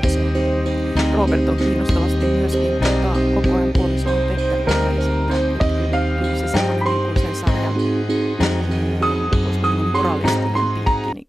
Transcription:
<<
  \new Staff \with { instrumentName = "Upright piano" } { \time 12/8 \key aes \lydian \tempo 4. = 65 g''2 r1 | r8 c''4 bes'4 c''8 ees''8 f''4 g''8 <b'' c'''>4~ | <b'' c'''>2 r8 ees'''8 r8 ees'''8 c'''8 bes''8 c'''8 bes''8 | }
  \new Staff \with { instrumentName = "Tine electric piano" } { \time 12/8 \key aes \lydian <c' ees' g' c''>8 <c' ees' g' c''>8 <c' ees' g' c''>8 <c' ees' g' c''>8 <c' ees' g' c''>8 <c' ees' g' c''>8 <c' ees' g' c''>8 <c' ees' g' c''>8 <c' ees' g' c''>8 <c' ees' g' d''>8 <c' ees' g' c''>8 <c' ees' g' c''>8 | <c' ees' g' c''>8 <c' ees' g' c''>8 <c' ees' g' c''>8 <c' ees' g' c''>8 <c' ees' g' c''>8 <c' ees' g' c''>8 <c' ees' g' c''>8 <c' ees' g' c''>8 <c' ees' g' c''>8 <c' ees' g' c''>8 <c' ees' g' c''>8 <c' ees' g' c''>8 | <c' ees' ges' aes'>8 <c' ees' ges' aes'>8 <c' ees' ges' aes'>8 <c' ees' ges' aes'>8 <c' ees' ges' aes'>8 <c' ees' ges' aes'>8 <c' ees' ges' aes'>8 <c' ees' ges' aes'>8 <c' ees' ges' aes'>8 <c' ees' ges' aes'>8 <c' ees' ges' aes'>8 <c' ees' ges' aes'>8 | }
  \new Staff \with { instrumentName = "Tonewheel organ" } { \time 12/8 \key aes \lydian <g c' ees'>1. | <g c' ees' g'>1. | <c' ees' ges' aes'>1. | }
  \new Staff \with { instrumentName = "Clean electric guitar" } { \time 12/8 \key aes \lydian r4. <c g c' ees'>8 r2 r8 <c g c' ees'>8 r4 | r4. <c g c' ees'>8 r2 r8 <c g c' ees'>8 r4 | <aes, ges c' ees'>8 r4 <aes, ges c' ees'>8 r2 r8 <aes, ges c' ees'>8 r4 | }
  \new Staff \with { instrumentName = "Fingered electric bass" } { \clef bass \time 12/8 \key aes \lydian ees,4. d,4. ees,4. b,,4. | c,4. d,4. ees,4. g,4. | aes,4. f,4. ges,4. aes,4. | }
  \new DrumStaff \with { instrumentName = "Drums" } \drummode { \time 12/8 <bd cymr>8 cymr8 cymr8 <cymr sn>8 cymr8 <cymr sn>8 <bd cymr>8 cymr8 cymr8 <cymr sn>8 cymr8 <bd cymr>8 | <bd cymr>8 cymr8 cymr8 <cymr sn>8 cymr8 <cymr sn>8 <bd cymr>8 cymr8 cymr8 <cymr sn>8 cymr8 <bd cymr>8 | <bd cymr>8 cymr8 cymr8 <cymr sn>8 cymr8 cymr8 <bd cymr>8 cymr8 cymr8 <cymr sn>8 cymr8 <bd cymr>8 | }
>>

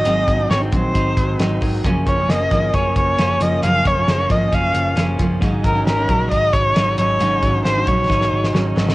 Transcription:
<<
  \new Staff \with { instrumentName = "Erhu" } { \time 4/4 \key aes \mixolydian \tempo 4 = 134 ees''4 des''8 c''2 r8 | r8 des''8 ees''4 des''8 des''4 ees''8 | f''8 des''4 ees''8 f''4 r4 | r8 bes'8 bes'4 ees''8 des''4 des''8~ |
des''4 c''8 des''2 r8 | }
  \new Staff \with { instrumentName = "Steel-string acoustic guitar" } { \time 4/4 \key aes \mixolydian <aes, ees ges c' ees'>8. <ges c' ees'>8 <ges c' ees'>16 <ees ges c' ees'>4. <ees ges c' ees'>8 <ees ges c' ees'>8 | <ges, des f bes des'>8. <f bes des'>8 <f bes des'>16 <des f bes des'>4. <des f bes des'>8 <des f bes des'>8 | <ges, des f bes des'>8. <f bes des'>8 <f bes des'>16 <des f bes des'>4. <des f bes des'>8 <des f bes des'>8 | <aes, des ges des' ees'>8. <ges des' ees'>8 <ges des' ees'>16 <des ges des' ees'>4. <des ges des' ees'>8 <des ges des' ees'>8 |
<aes, des ges des' ees'>8. <ges des' ees'>8 <ges des' ees'>16 <des ges des' ees'>4. <des ges des' ees'>8 <des ges des' ees'>8 | }
  \new Staff \with { instrumentName = "Clean electric guitar" } { \clef bass \time 4/4 \key aes \mixolydian <aes, ges ees'>8 ges8 c'8 ges8 ees'8 ges8 ees'8 ges8 | <ges, des'>8 f8 bes8 f8 des'8 f8 des'8 f8 | <ges, des'>8 f8 aes16 bes16 f8 des'8 f8 des'8 f8 | <aes, ees'>8 ges8 des'8 ges8 ees'8 ges8 ees'8 ges8 |
<aes, ees'>8 ges8 des'8 ges8 ees'8 ges8 ees'8 ges8 | }
  \new Staff \with { instrumentName = "Picked electric bass" } { \clef bass \time 4/4 \key aes \mixolydian aes,,8 aes,,8 aes,,8 bes,,8 aes,,8 aes,,8 aes,,8 aes,,8 | ges,,8 ges,,8 ges,,8 aes,,8 ges,,8 ges,,8 ges,,8 ges,,8 | ges,,8 ges,,8 ges,,8 aes,,8 ges,,8 ges,,8 ges,,8 ges,,8 | aes,,8 aes,,8 aes,,8 bes,,8 aes,,8 aes,,8 aes,,8 aes,,8 |
aes,,8 aes,,8 aes,,8 bes,,8 aes,,8 aes,,8 aes,,8 aes,,8 | }
  \new DrumStaff \with { instrumentName = "Drums" } \drummode { \time 4/4 hh8 <hh bd>8 <hh sn>8 <hh bd>8 <hh bd>8 <hh bd>8 <hh sn>8 <hho bd>8 | <hh bd>8 <hh bd>8 <hh sn>8 <hh bd sn>8 <hh bd>8 <hh bd>8 <hh sn>8 hh8 | hh8 <hh bd>8 <hh sn>8 <hh bd>8 <hh bd>8 hh8 <hh sn>8 <hh bd>8 | <hh bd>8 <hh bd>8 <hh sn>8 <hh bd>8 <hh bd>8 <hh bd>8 <hh sn>8 hh8 |
hh8 <hh bd>8 <hh sn>8 <hh bd>8 <bd sn>16 sn8 sn16 sn8 sn16 sn16 | }
>>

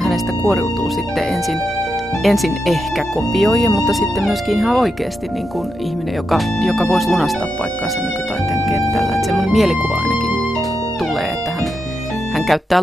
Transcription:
<<
  \new Staff \with { instrumentName = "Violin" } { \time 3/4 \key bes \major \tempo 4 = 58 bes''4 g''4 a''4 | bes''4 f''8 r4. | a''4 fis''4 g''4 | c'''4 bes''8 f''8 ees''8 a''8 | }
  \new Staff \with { instrumentName = "Grand piano" } { \time 3/4 \key bes \major bes,,16 f,16 bes16 d'16 d''16 bes'16 d''16 bes'16 c,16 c16 ees'16 f'16 | bes,,16 f,16 d'16 f'16 d''16 f'16 f''16 d''16 f''16 d''16 f'16 f,16 | a,,16 a,16 c'16 fis'16 d''16 c''16 fis''16 c''16 g,,16 d,16 bes16 g'16 | ees,16 bes,16 bes16 g'16 ees''16 bes'16 g''16 bes'16 c,16 c16 a16 a'16 | }
>>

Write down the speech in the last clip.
hänestä kuoriutuu sitten ensin, ensin ehkä kopioija, mutta sitten myöskin ihan oikeasti niin kuin ihminen, joka, joka voisi lunastaa paikkaansa nykytaiteen kentällä. Että semmoinen mielikuva ainakin tulee, että hän, hän käyttää